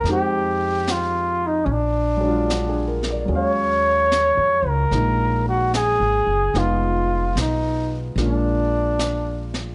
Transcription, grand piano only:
0.08 1.68 G#3 soft
0.08 1.69 C4 soft
0.08 1.69 D#4 soft
0.08 1.69 G4 medium
2.17 3.24 F#3 soft
2.17 3.27 G#3 soft
2.23 3.30 D4 soft
2.28 3.32 F4 soft
2.48 2.86 F#4 soft
2.69 3.03 G#4 soft
2.88 3.13 A#4 soft
3.10 3.38 D5 soft
3.25 6.52 F#3 soft
3.25 4.90 G#3 soft
3.32 6.56 C#4 soft
3.32 6.57 F5 soft
4.91 6.53 G#3 soft
4.91 6.55 A#3 soft
4.91 6.54 D#4 soft
6.54 8.16 G#3 soft
6.54 8.17 B3 soft
6.54 8.17 D#4 soft
6.54 8.17 F4 soft
8.18 9.75 G#3 soft
8.18 9.75 A#3 soft
8.18 9.75 D4 soft
8.18 9.75 F4 soft

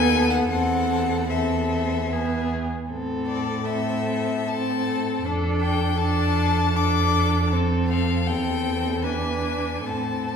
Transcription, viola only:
0.00 0.48 B3 medium
0.50 1.28 C4 medium
1.30 2.13 C4 medium
2.12 2.69 B3 soft
2.90 3.62 C4 soft
3.67 4.47 C4 soft
4.49 5.27 C4 soft
5.25 5.98 D4 medium
5.99 6.75 D4 medium
6.78 7.54 D4 medium
7.52 8.27 C4 medium
8.28 9.06 C4 soft
9.04 9.85 D4 soft
9.86 10.35 C4 soft

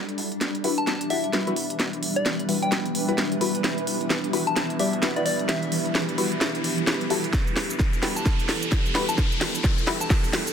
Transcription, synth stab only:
0.64 0.73 G3 loud
0.64 0.73 E4 medium
0.64 0.73 F#4 medium
0.64 0.73 B4 loud
1.10 1.31 G3 medium
1.10 1.31 E4 medium
1.10 1.31 F#4 medium
1.10 1.31 D5 medium
1.33 1.45 G3 medium
1.33 1.45 E4 medium
1.33 1.45 F#4 medium
1.33 1.45 B4 medium
1.47 1.53 G3 medium
1.47 1.53 E4 medium
1.47 1.53 F#4 medium
1.47 1.53 B4 loud
2.49 2.63 G3 medium
2.49 2.63 E4 medium
2.49 2.63 F#4 medium
2.49 2.63 B4 medium
3.09 3.14 G3 loud
3.09 3.14 E4 medium
3.09 3.14 F#4 medium
3.09 3.14 B4 loud
3.41 3.50 G3 loud
3.41 3.50 E4 medium
3.41 3.50 F#4 medium
3.41 3.50 B4 loud
4.33 4.42 G3 medium
4.33 4.42 E4 medium
4.33 4.42 F#4 medium
4.33 4.42 B4 loud
4.79 5.00 G3 medium
4.79 5.00 E4 medium
4.79 5.00 F#4 medium
4.79 5.00 D5 medium
5.03 5.14 G3 medium
5.03 5.14 E4 medium
5.03 5.14 F#4 medium
5.03 5.14 B4 loud
5.16 5.22 G3 medium
5.16 5.22 E4 medium
5.16 5.22 F#4 medium
5.16 5.22 B4 loud
6.18 6.32 G3 medium
6.18 6.32 E4 medium
6.18 6.32 F#4 medium
6.18 6.32 B4 medium
7.10 7.19 G3 medium
7.10 7.19 E4 medium
7.10 7.19 F#4 medium
7.10 7.19 A4 medium
8.03 8.11 G3 medium
8.03 8.11 E4 medium
8.03 8.11 F#4 medium
8.03 8.11 B4 loud
8.95 9.04 G3 medium
8.95 9.04 E4 medium
8.95 9.04 F#4 medium
8.95 9.04 B4 loud
9.87 9.96 G3 medium
9.87 9.96 E4 medium
9.87 9.96 F#4 medium
9.87 9.96 B4 loud

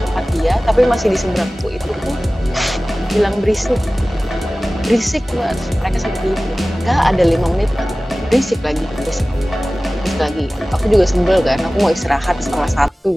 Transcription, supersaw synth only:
0.00 0.46 A3 medium
0.00 0.46 C#4 medium
0.00 7.42 F#5 medium
0.50 7.42 G3 medium
0.50 7.42 E4 medium
7.46 12.88 A3 medium
7.46 10.90 C#4 medium
7.46 12.88 F#5 medium
10.94 12.88 B3 medium

